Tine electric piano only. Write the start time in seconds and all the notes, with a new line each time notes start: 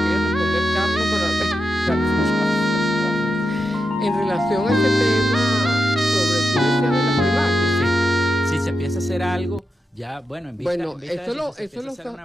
Already playing: E2 G#3 B3 D#4 F#4
1.87 E2 G#3 B3 D#4 F#4
2.17 D#3 G#3 A#3 C#4 F4
3.74 C6
3.91 A#5
4.07 G#5
4.38 F5
4.68 G#2 A#3 C4 D#4 F4
4.77 G4
6.55 C#3 B3 D4 F4 G#5
7.17 F#2 A#3 C#4 F4 G#4